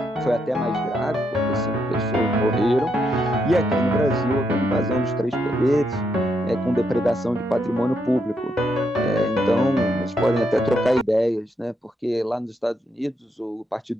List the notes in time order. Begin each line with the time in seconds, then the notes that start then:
Already playing: A3 E5
0.15 D#3 F#5
0.55 E3 G#3 G#5
0.75 F#5
0.94 B2 E5
1.14 D5
1.34 G#2 C#4 C#5
1.53 A2
1.74 B2
1.94 A2
2.14 G#2 B3 F5
2.33 A2
2.53 B2 F#5
2.61 G#5
2.70 F#5
2.79 G#5
2.87 F#5
2.94 C#3 A3 G#5
3.02 F#5
3.10 B2 G#5
3.18 F#5
3.26 G#5
3.33 A2 F#5
3.52 G#2
3.71 G2 B3 E5
3.91 A2
4.10 B2 C#4
4.31 A2
4.50 G2 D4
4.71 A2
4.91 B2 E4
5.33 C#3 F4 F5
5.53 B2
5.73 A#2
5.92 G#2
6.14 F#2 F#4 C#5
6.54 E4
6.75 D4
6.94 C#4
7.35 A#3
7.56 B3
7.76 C#4
7.96 D4
8.16 E4
8.37 F#4
8.57 B2 D4 B4
8.76 C#5
8.95 A2 F#4 D5
9.17 C#5
9.36 G2 D4 B4
9.57 C#5
9.77 F#2 D5
10.17 B2 E4 E5
10.37 D5
10.57 A2 C#5
10.76 B4
10.97 A#2 F#4 A#4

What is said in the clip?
foi até mais grave, porque cinco pessoas morreram, e aqui no Brasil houve a invasão dos três poderes, é, com depredação de patrimônio público. É, então, eles podem até trocar ideias, né, porque lá nos Estados Unidos o Partido